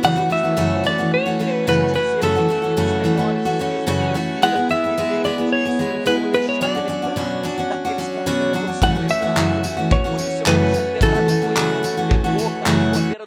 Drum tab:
TB |--------|--------|--------|--------|
CP |--------|--------|--------|--------|
BD |--------|--------|--------|--------|

TB |-x-x-x-x|-x-x-x-x|
CP |--x---x-|--x---x-|
BD |o---o---|o---o---|